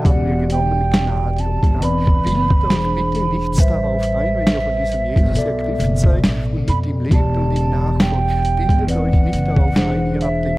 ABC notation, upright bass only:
X:1
M:4/4
L:1/16
Q:"Swing 16ths" 1/4=68
K:Em
V:1 name="Upright bass" clef=bass
E,,,6- E,,, G,,, E,,,2 F,,,2 E,,,4 | A,,,6- A,,, G,,, B,,,2 F,,,2 A,,,2 =F,,2 | E,,,6- E,,, G,,, E,,,2 F,,,2 E,,,4 |]